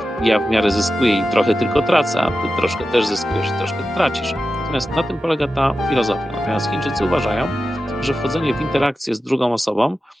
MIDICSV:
0, 0, Header, 1, 6, 480
1, 0, Start_track
1, 0, Key_signature, -1, "major"
1, 0, Tempo, 521739
1, 647, Time_signature, 4, 2, 24, 8
1, 8154, End_track
2, 0, Start_track
2, 0, Title_t, "Trumpet section"
2, 0, Program_c, 0, 61
2, 22, Note_on_c, 0, 62, 80
2, 23, Note_on_c, 0, 56, 86
2, 24, Note_on_c, 0, 65, 85
2, 26, Note_on_c, 0, 72, 89
2, 158, Note_off_c, 0, 72, 0
2, 167, Note_on_c, 0, 63, 88
2, 169, Note_off_c, 0, 62, 0
2, 169, Note_on_c, 0, 72, 97
2, 170, Note_off_c, 0, 56, 0
2, 170, Note_off_c, 0, 65, 0
2, 171, Note_on_c, 0, 68, 88
2, 175, Note_on_c, 0, 79, 102
2, 488, Note_off_c, 0, 72, 0
2, 489, Note_off_c, 0, 63, 0
2, 498, Note_on_c, 0, 77, 111
2, 499, Note_on_c, 0, 72, 86
2, 500, Note_off_c, 0, 68, 0
2, 500, Note_on_c, 0, 63, 85
2, 500, Note_on_c, 0, 69, 84
2, 502, Note_off_c, 0, 79, 0
2, 2051, Note_off_c, 0, 77, 0
2, 2052, Note_off_c, 0, 63, 0
2, 2052, Note_off_c, 0, 69, 0
2, 2052, Note_off_c, 0, 72, 0
2, 2082, Note_on_c, 0, 77, 104
2, 2088, Note_on_c, 0, 69, 98
2, 2089, Note_on_c, 0, 84, 108
2, 2091, Note_on_c, 0, 75, 100
2, 2564, Note_on_c, 0, 74, 103
2, 2565, Note_off_c, 0, 77, 0
2, 2565, Note_on_c, 0, 70, 100
2, 2565, Note_on_c, 0, 81, 112
2, 2568, Note_off_c, 0, 69, 0
2, 2569, Note_off_c, 0, 84, 0
2, 2570, Note_off_c, 0, 75, 0
2, 2571, Note_on_c, 0, 65, 107
2, 2808, Note_off_c, 0, 74, 0
2, 2809, Note_off_c, 0, 70, 0
2, 2809, Note_off_c, 0, 81, 0
2, 2812, Note_off_c, 0, 65, 0
2, 2836, Note_on_c, 0, 78, 84
2, 2904, Note_on_c, 0, 72, 102
2, 2904, Note_on_c, 0, 79, 123
2, 2905, Note_on_c, 0, 70, 105
2, 2908, Note_on_c, 0, 64, 109
2, 2912, Note_off_c, 0, 78, 0
2, 3374, Note_off_c, 0, 70, 0
2, 3377, Note_on_c, 0, 60, 89
2, 3380, Note_on_c, 0, 77, 107
2, 3382, Note_off_c, 0, 72, 0
2, 3382, Note_off_c, 0, 79, 0
2, 3383, Note_on_c, 0, 67, 91
2, 3384, Note_off_c, 0, 64, 0
2, 3385, Note_on_c, 0, 70, 95
2, 3854, Note_off_c, 0, 60, 0
2, 3854, Note_off_c, 0, 70, 0
2, 3857, Note_off_c, 0, 67, 0
2, 3860, Note_off_c, 0, 77, 0
2, 3865, Note_on_c, 0, 60, 81
2, 3865, Note_on_c, 0, 70, 82
2, 3868, Note_on_c, 0, 67, 83
2, 3869, Note_on_c, 0, 76, 98
2, 4002, Note_off_c, 0, 76, 0
2, 4003, Note_off_c, 0, 70, 0
2, 4011, Note_on_c, 0, 79, 95
2, 4012, Note_off_c, 0, 60, 0
2, 4013, Note_off_c, 0, 67, 0
2, 4013, Note_on_c, 0, 76, 96
2, 4014, Note_on_c, 0, 70, 94
2, 4016, Note_on_c, 0, 84, 113
2, 4363, Note_off_c, 0, 70, 0
2, 4363, Note_off_c, 0, 76, 0
2, 4363, Note_off_c, 0, 79, 0
2, 4364, Note_off_c, 0, 84, 0
2, 4507, Note_on_c, 0, 68, 88
2, 4511, Note_on_c, 0, 74, 77
2, 4513, Note_on_c, 0, 82, 96
2, 4515, Note_on_c, 0, 77, 82
2, 4652, Note_off_c, 0, 68, 0
2, 4655, Note_off_c, 0, 74, 0
2, 4656, Note_off_c, 0, 82, 0
2, 4658, Note_off_c, 0, 77, 0
2, 5319, Note_on_c, 0, 65, 97
2, 5322, Note_on_c, 0, 74, 100
2, 5322, Note_on_c, 0, 79, 120
2, 5323, Note_on_c, 0, 70, 94
2, 5756, Note_off_c, 0, 65, 0
2, 5758, Note_off_c, 0, 74, 0
2, 5758, Note_off_c, 0, 79, 0
2, 5759, Note_off_c, 0, 70, 0
2, 5803, Note_on_c, 0, 77, 108
2, 5805, Note_on_c, 0, 68, 96
2, 5806, Note_on_c, 0, 62, 91
2, 5806, Note_on_c, 0, 70, 86
2, 5941, Note_off_c, 0, 77, 0
2, 5942, Note_off_c, 0, 62, 0
2, 5942, Note_off_c, 0, 68, 0
2, 5942, Note_off_c, 0, 70, 0
2, 5950, Note_on_c, 0, 65, 102
2, 5950, Note_on_c, 0, 74, 99
2, 5950, Note_on_c, 0, 80, 125
2, 5952, Note_on_c, 0, 70, 97
2, 6419, Note_off_c, 0, 65, 0
2, 6419, Note_off_c, 0, 80, 0
2, 6420, Note_off_c, 0, 70, 0
2, 6420, Note_off_c, 0, 74, 0
2, 6437, Note_on_c, 0, 72, 108
2, 6438, Note_on_c, 0, 77, 112
2, 6440, Note_on_c, 0, 63, 106
2, 6443, Note_on_c, 0, 69, 103
2, 6752, Note_off_c, 0, 69, 0
2, 6754, Note_off_c, 0, 72, 0
2, 6754, Note_off_c, 0, 77, 0
2, 6755, Note_off_c, 0, 63, 0
2, 6763, Note_on_c, 0, 69, 97
2, 6766, Note_on_c, 0, 65, 96
2, 6766, Note_on_c, 0, 75, 107
2, 6769, Note_on_c, 0, 60, 94
2, 7142, Note_off_c, 0, 69, 0
2, 7144, Note_off_c, 0, 65, 0
2, 7144, Note_off_c, 0, 75, 0
2, 7145, Note_off_c, 0, 60, 0
2, 7146, Note_on_c, 0, 72, 76
2, 7227, Note_off_c, 0, 72, 0
2, 7237, Note_on_c, 0, 74, 99
2, 7239, Note_on_c, 0, 65, 87
2, 7240, Note_on_c, 0, 69, 93
2, 7242, Note_on_c, 0, 60, 93
2, 7708, Note_off_c, 0, 74, 0
2, 7709, Note_off_c, 0, 65, 0
2, 7709, Note_off_c, 0, 69, 0
2, 7710, Note_off_c, 0, 60, 0
2, 7727, Note_on_c, 0, 65, 88
2, 7729, Note_on_c, 0, 57, 90
2, 7729, Note_on_c, 0, 63, 86
2, 7730, Note_on_c, 0, 72, 112
2, 8154, Note_off_c, 0, 57, 0
2, 8154, Note_off_c, 0, 63, 0
2, 8154, Note_off_c, 0, 65, 0
2, 8154, Note_off_c, 0, 72, 0
2, 8154, End_track
3, 0, Start_track
3, 0, Title_t, "Trombone section"
3, 0, Program_c, 1, 61
3, 13, Note_on_c, 1, 60, 84
3, 163, Note_on_c, 1, 67, 99
3, 164, Note_off_c, 1, 60, 0
3, 494, Note_on_c, 1, 65, 93
3, 495, Note_on_c, 1, 57, 98
3, 496, Note_off_c, 1, 67, 0
3, 500, Note_on_c, 1, 60, 94
3, 2049, Note_off_c, 1, 65, 0
3, 2050, Note_off_c, 1, 57, 0
3, 2052, Note_off_c, 1, 60, 0
3, 2074, Note_on_c, 1, 57, 99
3, 2076, Note_on_c, 1, 51, 97
3, 2076, Note_on_c, 1, 60, 103
3, 2537, Note_off_c, 1, 57, 0
3, 2548, Note_on_c, 1, 57, 87
3, 2562, Note_off_c, 1, 51, 0
3, 2562, Note_off_c, 1, 60, 0
3, 2800, Note_off_c, 1, 57, 0
3, 2883, Note_on_c, 1, 58, 84
3, 2885, Note_on_c, 1, 64, 91
3, 2885, Note_on_c, 1, 67, 90
3, 3355, Note_off_c, 1, 58, 0
3, 3366, Note_on_c, 1, 58, 89
3, 3367, Note_on_c, 1, 55, 79
3, 3367, Note_on_c, 1, 65, 81
3, 3372, Note_off_c, 1, 64, 0
3, 3372, Note_off_c, 1, 67, 0
3, 3836, Note_off_c, 1, 58, 0
3, 3842, Note_off_c, 1, 55, 0
3, 3847, Note_on_c, 1, 58, 87
3, 3850, Note_on_c, 1, 64, 81
3, 3853, Note_on_c, 1, 55, 79
3, 3854, Note_off_c, 1, 65, 0
3, 3988, Note_off_c, 1, 55, 0
3, 3999, Note_on_c, 1, 55, 95
3, 4001, Note_on_c, 1, 60, 99
3, 4002, Note_on_c, 1, 52, 99
3, 4003, Note_off_c, 1, 58, 0
3, 4004, Note_off_c, 1, 64, 0
3, 4484, Note_off_c, 1, 55, 0
3, 4485, Note_off_c, 1, 52, 0
3, 4485, Note_off_c, 1, 60, 0
3, 4489, Note_on_c, 1, 58, 81
3, 4490, Note_on_c, 1, 50, 84
3, 4492, Note_on_c, 1, 53, 78
3, 4636, Note_off_c, 1, 58, 0
3, 4637, Note_off_c, 1, 50, 0
3, 4639, Note_off_c, 1, 53, 0
3, 5298, Note_on_c, 1, 67, 93
3, 5302, Note_on_c, 1, 62, 92
3, 5309, Note_on_c, 1, 56, 95
3, 5745, Note_off_c, 1, 67, 0
3, 5747, Note_off_c, 1, 62, 0
3, 5751, Note_off_c, 1, 56, 0
3, 5784, Note_on_c, 1, 62, 95
3, 5787, Note_on_c, 1, 65, 94
3, 5788, Note_on_c, 1, 56, 91
3, 5924, Note_off_c, 1, 56, 0
3, 5931, Note_off_c, 1, 62, 0
3, 5931, Note_on_c, 1, 53, 105
3, 5932, Note_on_c, 1, 50, 113
3, 5933, Note_off_c, 1, 65, 0
3, 5935, Note_on_c, 1, 56, 107
3, 6405, Note_on_c, 1, 65, 101
3, 6408, Note_on_c, 1, 57, 93
3, 6409, Note_on_c, 1, 60, 98
3, 6410, Note_off_c, 1, 50, 0
3, 6410, Note_off_c, 1, 53, 0
3, 6412, Note_off_c, 1, 56, 0
3, 6730, Note_off_c, 1, 57, 0
3, 6735, Note_off_c, 1, 60, 0
3, 6738, Note_off_c, 1, 65, 0
3, 6740, Note_on_c, 1, 63, 90
3, 6741, Note_on_c, 1, 57, 91
3, 6746, Note_on_c, 1, 60, 85
3, 7131, Note_off_c, 1, 57, 0
3, 7131, Note_off_c, 1, 63, 0
3, 7134, Note_off_c, 1, 60, 0
3, 7229, Note_on_c, 1, 62, 77
3, 7231, Note_on_c, 1, 51, 92
3, 7232, Note_on_c, 1, 57, 90
3, 7689, Note_off_c, 1, 51, 0
3, 7690, Note_off_c, 1, 57, 0
3, 7697, Note_on_c, 1, 60, 89
3, 7700, Note_on_c, 1, 51, 86
3, 7701, Note_on_c, 1, 57, 85
3, 7704, Note_off_c, 1, 62, 0
3, 8154, Note_off_c, 1, 51, 0
3, 8154, Note_off_c, 1, 57, 0
3, 8154, Note_off_c, 1, 60, 0
3, 8154, End_track
4, 0, Start_track
4, 0, Title_t, "Saxophone section"
4, 0, Program_c, 2, 65
4, 0, Note_on_c, 2, 53, 80
4, 0, Note_on_c, 2, 56, 66
4, 0, Note_on_c, 2, 58, 74
4, 0, Note_on_c, 2, 68, 98
4, 611, Note_off_c, 2, 56, 0
4, 613, Note_off_c, 2, 53, 0
4, 614, Note_off_c, 2, 58, 0
4, 620, Note_off_c, 2, 68, 0
4, 657, Note_on_c, 2, 60, 68
4, 659, Note_on_c, 2, 65, 87
4, 661, Note_on_c, 2, 57, 67
4, 663, Note_on_c, 2, 51, 80
4, 2410, Note_off_c, 2, 51, 0
4, 2410, Note_off_c, 2, 57, 0
4, 2410, Note_off_c, 2, 65, 0
4, 2567, Note_on_c, 2, 55, 76
4, 2570, Note_on_c, 2, 67, 75
4, 2576, Note_on_c, 2, 58, 66
4, 4457, Note_off_c, 2, 60, 0
4, 4469, Note_off_c, 2, 55, 0
4, 4470, Note_off_c, 2, 67, 0
4, 4485, Note_on_c, 2, 65, 88
4, 4489, Note_on_c, 2, 50, 79
4, 4493, Note_on_c, 2, 56, 68
4, 6376, Note_off_c, 2, 58, 0
4, 6390, Note_off_c, 2, 50, 0
4, 6392, Note_off_c, 2, 56, 0
4, 6418, Note_on_c, 2, 53, 83
4, 6419, Note_on_c, 2, 60, 72
4, 6422, Note_on_c, 2, 57, 75
4, 8154, Note_off_c, 2, 53, 0
4, 8154, Note_off_c, 2, 57, 0
4, 8154, Note_off_c, 2, 60, 0
4, 8154, Note_off_c, 2, 65, 0
4, 8154, End_track
5, 0, Start_track
5, 0, Title_t, "Upright bass"
5, 0, Program_c, 3, 32
5, 0, Note_on_c, 3, 38, 91
5, 153, Note_off_c, 3, 38, 0
5, 166, Note_on_c, 3, 39, 100
5, 632, Note_off_c, 3, 39, 0
5, 643, Note_on_c, 3, 41, 86
5, 1111, Note_off_c, 3, 41, 0
5, 1133, Note_on_c, 3, 43, 98
5, 1596, Note_off_c, 3, 43, 0
5, 1610, Note_on_c, 3, 45, 84
5, 2075, Note_off_c, 3, 45, 0
5, 2090, Note_on_c, 3, 41, 110
5, 2555, Note_off_c, 3, 41, 0
5, 2570, Note_on_c, 3, 40, 90
5, 3035, Note_off_c, 3, 40, 0
5, 3041, Note_on_c, 3, 43, 100
5, 3510, Note_off_c, 3, 43, 0
5, 3528, Note_on_c, 3, 40, 96
5, 3994, Note_off_c, 3, 40, 0
5, 4007, Note_on_c, 3, 33, 102
5, 4473, Note_off_c, 3, 33, 0
5, 4487, Note_on_c, 3, 34, 88
5, 4796, Note_off_c, 3, 34, 0
5, 4963, Note_on_c, 3, 36, 91
5, 5431, Note_off_c, 3, 36, 0
5, 5448, Note_on_c, 3, 34, 96
5, 5914, Note_off_c, 3, 34, 0
5, 5927, Note_on_c, 3, 32, 97
5, 6394, Note_off_c, 3, 32, 0
5, 6407, Note_on_c, 3, 29, 86
5, 6873, Note_off_c, 3, 29, 0
5, 6886, Note_on_c, 3, 31, 98
5, 7353, Note_off_c, 3, 31, 0
5, 7360, Note_on_c, 3, 33, 97
5, 7830, Note_off_c, 3, 33, 0
5, 7844, Note_on_c, 3, 34, 101
5, 8154, Note_off_c, 3, 34, 0
5, 8154, End_track
6, 0, Start_track
6, 0, Title_t, "Muted upright bass strokes"
6, 4816, Note_on_c, 9, 29, 42
6, 4908, Note_off_c, 9, 29, 0
6, 8154, End_track
0, 0, End_of_file